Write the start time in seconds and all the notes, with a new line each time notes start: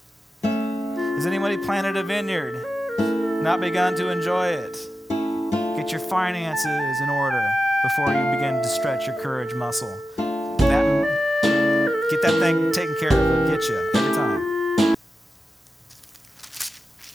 0.43 A3 C#4 E5
0.97 F4
1.77 G4
2.08 A4
2.64 C#5
2.89 A#4
2.98 A3 C#4 E4
3.14 A#4
3.25 A4
5.10 A3 C#4 E4
5.52 A3 D4 F4
6.53 A5
6.65 G5
6.79 A5
7.31 G5
8.06 A3 D4 F4
8.14 F5
8.49 E5
9.17 A4
9.24 A#4
9.32 A4
10.18 A3 D4 F4
10.59 A3 C#4 E4 C#5, kick, closed hi-hat
11.03 D5
11.43 C#3 A3 E4, snare, closed hi-hat
11.87 A#4
11.94 A4
12.02 A#4
12.27 E3 C#4 E4, snare, closed hi-hat
12.60 A#4
12.71 A4
13.10 E3 C#4 G4 A#4, kick, closed hi-hat
13.55 A4
13.94 A3 C#4 E4 G4, snare, closed hi-hat
14.37 F4
14.78 A3 C#4 E4, snare, closed hi-hat